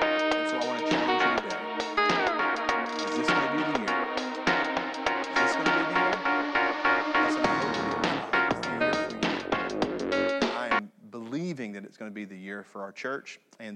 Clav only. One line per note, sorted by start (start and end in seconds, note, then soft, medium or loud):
0.02 0.17 C#4 medium
0.02 0.17 F4 medium
0.02 0.17 F#4 medium
0.02 0.17 A#4 medium
1.20 1.36 C#4 medium
1.20 1.36 F4 medium
1.20 1.36 F#4 medium
1.20 1.36 A#4 medium
2.39 2.55 C#4 medium
2.39 2.55 F4 medium
2.39 2.55 F#4 medium
2.39 2.55 A#4 medium
2.69 2.84 C#4 medium
2.69 2.84 F4 medium
2.69 2.84 F#4 medium
2.69 2.84 A#4 medium
3.28 3.44 C#4 medium
3.28 3.44 F4 medium
3.28 3.44 F#4 medium
3.28 3.44 A#4 medium
3.88 4.03 C#4 medium
3.88 4.03 F4 medium
3.88 4.03 F#4 medium
3.88 4.03 A#4 medium
4.47 4.62 C#4 medium
4.47 4.62 F4 medium
4.47 4.62 F#4 medium
4.47 4.62 A#4 medium
5.06 5.22 C#4 medium
5.06 5.22 F4 medium
5.06 5.22 F#4 medium
5.06 5.22 A#4 medium
5.36 5.51 C#4 medium
5.36 5.51 F4 medium
5.36 5.52 F#4 medium
5.36 5.52 A#4 medium
5.66 5.81 C#4 medium
5.66 5.81 F4 medium
5.66 5.81 F#4 medium
5.66 5.81 A#4 medium
5.95 6.11 C#4 medium
5.95 6.11 F4 medium
5.95 6.11 F#4 medium
5.95 6.11 A#4 medium
6.25 6.41 C#4 medium
6.25 6.41 F4 medium
6.25 6.41 F#4 medium
6.25 6.41 A#4 medium
6.55 6.70 C#4 medium
6.55 6.70 F4 medium
6.55 6.70 F#4 medium
6.55 6.70 A#4 medium
6.85 7.00 C#4 medium
6.85 7.00 F4 medium
6.85 7.00 F#4 medium
6.85 7.00 A#4 loud
7.15 7.30 C#4 medium
7.15 7.30 F4 medium
7.15 7.30 F#4 medium
7.15 7.30 A#4 medium
7.44 8.28 C#4 loud
7.44 8.28 F4 medium
7.44 8.28 F#4 medium
7.44 8.29 A#4 loud
8.33 8.49 C#4 medium
8.33 8.49 F4 medium
8.33 8.49 F#4 medium
8.33 8.49 A#4 medium
9.52 9.67 C#4 medium
9.52 9.67 F4 medium
9.52 9.67 F#4 medium
9.52 9.67 C5 medium
10.71 10.79 C#4 medium
10.71 10.79 F4 medium
10.71 10.79 F#4 medium
10.71 10.79 A#4 medium